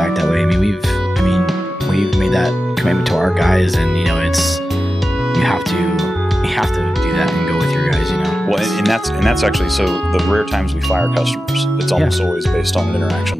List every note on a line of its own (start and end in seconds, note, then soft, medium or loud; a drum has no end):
0.00 0.28 F#3 medium
0.00 0.11 E4 medium
0.00 0.60 D5 loud
0.19 0.43 F#4 medium
0.19 closed hi-hat medium
0.35 0.63 F#2 medium
0.51 0.75 F#4 medium
0.51 kick medium
0.51 closed hi-hat medium
0.83 1.11 F#2 medium
0.83 1.06 B3 medium
0.83 1.06 C#4 medium
0.83 1.08 F#4 medium
0.83 1.06 G#4 medium
0.83 1.19 B4 loud
0.83 kick loud
0.83 closed hi-hat medium
0.83 shaker medium
1.16 1.64 E4 medium
1.16 1.81 C#5 medium
1.16 kick medium
1.16 closed hi-hat medium
1.32 1.59 F#3 medium
1.49 snare medium
1.49 closed hi-hat medium
1.80 1.94 C#3 medium
1.80 2.11 A3 medium
1.80 2.11 D4 medium
1.80 2.11 F#4 medium
1.80 2.05 F#4 medium
1.80 snare soft
1.80 closed hi-hat soft
1.80 shaker soft
2.12 2.26 F#2 medium
2.12 2.51 A3 medium
2.12 2.51 D4 medium
2.12 2.51 F#4 medium
2.12 2.37 F#4 medium
2.12 2.73 B4 medium
2.12 kick loud
2.12 closed hi-hat medium
2.28 2.70 B2 medium
2.45 2.69 A4 medium
2.45 closed hi-hat soft
2.77 3.05 B2 medium
2.77 3.01 F#4 medium
2.77 3.28 A4 medium
2.77 snare medium
2.77 closed hi-hat medium
2.77 shaker medium
3.09 3.33 A4 medium
3.09 closed hi-hat medium
3.09 shaker soft
3.25 3.67 F#2 medium
3.25 3.58 G#4 medium
3.42 3.90 F#4 medium
3.42 kick medium
3.42 closed hi-hat soft
3.73 4.01 F#2 medium
3.73 4.19 B3 medium
3.73 4.19 E4 medium
3.73 4.19 G#4 medium
3.73 4.08 B4 loud
3.73 kick loud
3.73 closed hi-hat medium
3.73 shaker medium
4.06 4.30 C#4 medium
4.06 4.71 C#5 medium
4.06 kick medium
4.06 snare soft
4.06 closed hi-hat medium
4.22 4.50 E2 medium
4.38 4.87 C#4 medium
4.38 snare medium
4.38 closed hi-hat medium
4.70 5.12 F#2 medium
4.70 5.61 B3 medium
4.70 5.61 E4 medium
4.70 5.61 G#4 medium
4.70 snare soft
4.70 closed hi-hat medium
4.70 shaker soft
5.02 5.51 C#4 medium
5.02 5.69 B4 loud
5.02 kick loud
5.02 closed hi-hat medium
5.18 5.46 B2 loud
5.35 snare soft
5.35 closed hi-hat medium
5.66 6.09 F#3 medium
5.66 5.91 E4 medium
5.66 6.17 A4 medium
5.66 snare loud
5.66 closed hi-hat medium
5.66 shaker medium
5.99 6.23 F#4 medium
5.99 closed hi-hat medium
5.99 shaker soft
6.15 6.43 F#2 medium
6.15 6.48 G#4 medium
6.31 6.56 F#4 medium
6.31 kick medium
6.31 closed hi-hat medium
6.63 6.91 F#2 medium
6.63 6.88 F#4 medium
6.63 6.96 A4 loud
6.63 kick loud
6.63 closed hi-hat medium
6.63 shaker medium
6.94 7.87 B3 medium
6.94 7.87 C#4 soft
6.94 7.44 E4 medium
6.94 7.86 G#4 medium
6.94 7.93 B4 loud
6.94 kick medium
6.94 closed hi-hat medium
7.12 7.40 F#3 medium
7.28 snare medium
7.28 closed hi-hat medium
7.60 7.89 C#3 medium
7.60 7.85 F#4 medium
7.60 snare soft
7.60 closed hi-hat medium
7.60 shaker soft
7.91 8.16 B3 medium
7.91 8.16 C#4 medium
7.91 8.17 F#4 medium
7.91 8.16 G#4 medium
7.91 8.50 A4 medium
7.91 kick medium
7.91 closed hi-hat medium
8.09 8.51 F#3 medium
8.25 8.49 G#4 medium
8.25 snare soft
8.25 closed hi-hat medium
8.51 8.57 A4 medium
8.55 8.85 F#3 medium
8.55 8.82 E4 medium
8.55 9.05 G#4 medium
8.55 snare medium
8.55 closed hi-hat medium
8.55 shaker medium
8.90 9.14 G#4 medium
8.90 closed hi-hat medium
8.90 shaker soft
9.04 9.47 D2 medium
9.04 9.54 F#4 medium
9.22 9.71 E4 medium
9.22 kick medium
9.22 closed hi-hat soft
9.53 9.82 C#2 medium
9.53 10.00 C#4 medium
9.53 10.00 E4 medium
9.53 10.56 G#4 medium
9.53 10.00 G#4 medium
9.53 kick loud
9.53 closed hi-hat medium
9.53 shaker medium
9.87 10.11 C#4 medium
9.87 closed hi-hat medium
9.87 shaker soft
10.03 10.30 E2 medium
10.19 10.67 C#4 medium
10.19 snare medium
10.19 closed hi-hat medium
10.51 10.93 C#2 medium
10.51 closed hi-hat medium
10.51 shaker soft
10.83 11.32 C#4 medium
10.83 11.77 E4 medium
10.83 closed hi-hat medium
11.00 11.27 B2 medium
11.17 closed hi-hat medium
11.48 11.89 C#3 medium
11.48 11.72 E4 medium
11.48 closed hi-hat medium
11.48 shaker medium
11.80 12.05 F#4 medium
11.80 closed hi-hat medium
11.96 12.24 F2 medium
12.12 12.37 F#4 medium
12.12 closed hi-hat medium
12.44 12.87 F#2 medium
12.44 12.60 F#4 medium
12.44 12.69 G#4 medium
12.44 kick loud
12.44 closed hi-hat medium
12.77 13.22 A3 soft
12.77 13.25 A3 medium
12.77 13.22 F#4 soft
12.77 13.23 G#4 medium
12.77 12.92 G#4 medium
12.77 closed hi-hat medium
12.93 13.34 F#2 medium
13.10 13.34 B4 medium
13.10 snare medium
13.10 closed hi-hat medium